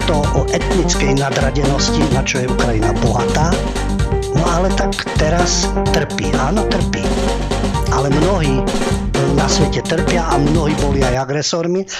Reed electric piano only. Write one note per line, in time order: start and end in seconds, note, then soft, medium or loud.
0.14 0.22 G3 medium
0.37 0.83 G4 medium
0.84 0.92 F3 loud
0.94 1.07 G3 medium
1.08 1.16 G3 medium
1.41 1.48 A#3 medium
1.65 1.76 D4 medium
1.78 1.88 G3 medium
1.88 2.00 A#3 loud
2.02 2.07 A#3 medium
2.12 2.24 G3 medium
2.35 2.42 G3 medium
2.49 2.54 G3 medium
2.58 2.69 A#3 medium
2.82 2.94 F4 medium
2.96 3.05 A#3 medium
3.06 3.51 G3 medium
3.89 3.97 G3 medium
4.12 4.34 G4 medium
4.36 4.44 F3 loud
4.69 4.82 G3 medium
4.83 4.91 G3 medium
5.16 5.29 G3 medium
5.40 5.52 F4 loud
5.53 5.61 F3 medium
5.63 5.75 G3 loud
5.76 5.84 G3 medium
5.87 5.99 G3 medium
6.10 6.17 G3 medium
6.23 6.28 G3 medium
6.33 6.44 A#3 medium
6.57 6.69 F4 medium
6.71 6.80 A#3 medium
6.80 7.26 G3 medium
7.64 7.72 G3 medium
7.88 8.10 G4 medium
8.11 8.19 F3 medium
8.45 8.57 G3 medium
8.58 8.66 G3 medium
8.92 9.04 G3 medium
9.15 9.27 F4 loud
9.28 9.36 F3 medium
9.38 9.50 G3 loud
9.52 9.60 G3 medium
9.62 9.74 G3 medium
9.85 9.91 G3 medium
9.98 10.03 G3 medium
10.08 10.19 A#3 medium
10.32 10.44 F4 loud
10.45 10.55 A#3 medium
10.55 11.01 G3 medium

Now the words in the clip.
to o etnickej nadradenosti, na čo je Ukrajina bohatá. No ale tak teraz trpí. Áno, trpí. Ale mnohí na svete trpia a mnohí boli aj agresormi